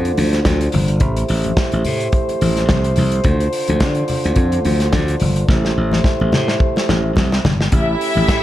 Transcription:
Already playing: slap bass F2, french horn section D3 D4 F4 C5
0.05 closed hi-hat
0.17 slap bass D2, open hi-hat, high conga
0.33 snare, closed hi-hat
0.45 slap bass D2, kick, snare, closed hi-hat, muted conga, high conga
0.61 closed hi-hat
0.72 slap bass G1, open hi-hat, high conga, low conga
0.88 closed hi-hat
1.00 slap bass A1, french horn section A3 E4 G4 C5, kick, closed hi-hat, muted conga, low conga
1.17 closed hi-hat
1.29 slap bass A1, open hi-hat
1.44 closed hi-hat, high conga
1.57 kick, snare, closed hi-hat
1.72 slap bass A1, closed hi-hat, muted conga
1.85 slap bass A2, open hi-hat, low conga
2.01 closed hi-hat
2.12 kick, closed hi-hat, muted conga
2.29 closed hi-hat, muted conga
2.41 slap bass A1, open hi-hat, high conga
2.57 snare, closed hi-hat
2.69 slap bass C2, kick, snare, closed hi-hat, muted conga, high conga
2.84 closed hi-hat, muted conga
2.96 slap bass C2, open hi-hat, high conga, low conga
3.12 closed hi-hat
3.24 slap bass D2, french horn section D3 D4 F4, kick, closed hi-hat, muted conga, low conga
3.40 closed hi-hat, muted conga
3.53 open hi-hat
3.68 slap bass D2, closed hi-hat, high conga
3.80 slap bass D3, kick, snare, closed hi-hat, muted conga
3.95 closed hi-hat, muted conga
4.08 open hi-hat, low conga
4.24 slap bass D2, closed hi-hat
4.36 slap bass F2, kick, closed hi-hat
4.52 closed hi-hat, muted conga
4.65 slap bass D2, open hi-hat, high conga
4.80 snare, closed hi-hat
4.92 slap bass D2, kick, snare, closed hi-hat, muted conga, high conga
5.08 closed hi-hat
5.20 slap bass G1, open hi-hat, high conga, low conga
5.36 closed hi-hat
5.48 slap bass A1, french horn section A3 E4 G4 C5, kick, snare, muted conga, low conga
5.64 snare, muted conga
5.77 slap bass A1
5.92 snare, high conga
6.04 kick, snare
6.20 slap bass A1, muted conga
6.32 slap bass A2, snare, high conga, low conga
6.48 snare
6.60 kick, muted conga
6.76 snare, muted conga
6.89 slap bass A1, snare, high conga
7.16 slap bass C2, kick, snare, muted conga, high conga
7.32 snare, muted conga
7.45 slap bass G1, snare, high conga, low conga
7.61 snare
7.72 slap bass A1, french horn section A3 C#4 G4, string section E4 E5, kick, closed hi-hat, muted conga, low conga
8.01 open hi-hat
8.15 slap bass A1, high conga
8.27 slap bass A2, kick, snare, closed hi-hat, muted conga

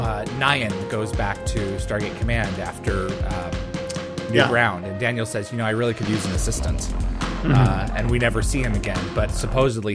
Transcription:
Already playing: supersaw synth F2 C3 G#3 F4, ambient pad F4 C5 G#5, grand piano A#4, riser
0.05 kick, open hi-hat
0.26 grand piano G#4, snare, closed hi-hat
0.48 closed hi-hat
0.70 grand piano A#4, snare, closed hi-hat
0.81 closed hi-hat
0.92 open hi-hat
1.13 kick, snare, closed hi-hat
1.35 grand piano C5, closed hi-hat
1.46 kick
1.57 snare, closed hi-hat
1.68 closed hi-hat
1.79 kick, open hi-hat
2.00 snare, closed hi-hat
2.22 kick, closed hi-hat
2.33 kick
2.44 snare, closed hi-hat
2.55 closed hi-hat
2.66 open hi-hat
2.87 grand piano C5, kick, snare, closed hi-hat
3.09 snare, closed hi-hat
3.20 kick
3.31 grand piano C5, snare, closed hi-hat
3.42 closed hi-hat
3.53 kick, snare, open hi-hat
3.74 grand piano C5, snare, closed hi-hat
3.96 snare, closed hi-hat
4.18 grand piano C5, snare, closed hi-hat
4.29 closed hi-hat
4.39 snare, open hi-hat
4.83 grand piano D#5
5.48 reverse cymbal
6.03 snare
6.13 snare
6.25 snare
6.35 wobble bass F1, supersaw synth G#3 C4 F4, kick, closed hi-hat, crash, impact
6.57 wobble bass C2
6.68 kick, closed hi-hat
6.79 wobble bass F1, closed hi-hat
6.90 closed hi-hat
7.00 kick, open hi-hat
7.22 wobble bass F1, finger snap, snare, clap, closed hi-hat
7.55 finger snap, closed hi-hat
7.66 wobble bass G#1, closed hi-hat
7.87 wobble bass F1, closed hi-hat
7.99 finger snap
8.09 kick, closed hi-hat
8.20 finger snap
8.42 kick, closed hi-hat
8.53 wobble bass F1, closed hi-hat
8.64 finger snap, closed hi-hat
8.74 kick, open hi-hat
8.96 snare, clap, closed hi-hat
9.18 wobble bass D#1, kick
9.29 kick, closed hi-hat
9.40 closed hi-hat
9.61 closed hi-hat

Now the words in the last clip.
uh, Nyan goes back to Stargate Command after um, New Yeah. Ground, and Daniel says, "You know, I really could use an assistant." Mm-hmm. Uh, and we never see him again, but supposedly